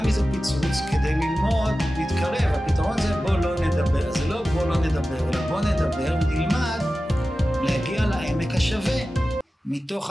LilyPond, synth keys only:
\new Staff \with { instrumentName = "Synth keys" } { \time 4/4 \key ees \major \tempo 4 = 102 <g c' ees' g'>2.~ <g c' ees' g'>8 <aes c' f' g'>8~ | <aes c' f' g'>2.~ <aes c' f' g'>8 <bes ees' f' g'>8~ | <bes ees' f' g'>2.~ <bes ees' f' g'>8 r8 | <c' d' f' bes'>1 | }